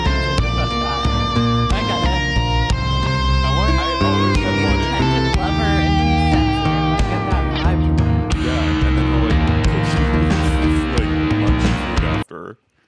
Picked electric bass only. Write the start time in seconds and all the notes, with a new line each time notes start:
0.38 A#1
1.36 A#2
2.36 A#1
2.70 C2
4.01 G2
4.99 C3
5.34 D#2
6.65 D#3
7.64 D#2
8.32 D#2
8.81 C2
9.30 D#2
9.65 D#3
10.14 D#2
10.64 D#2
10.98 D#2
11.47 A#1
11.97 D#2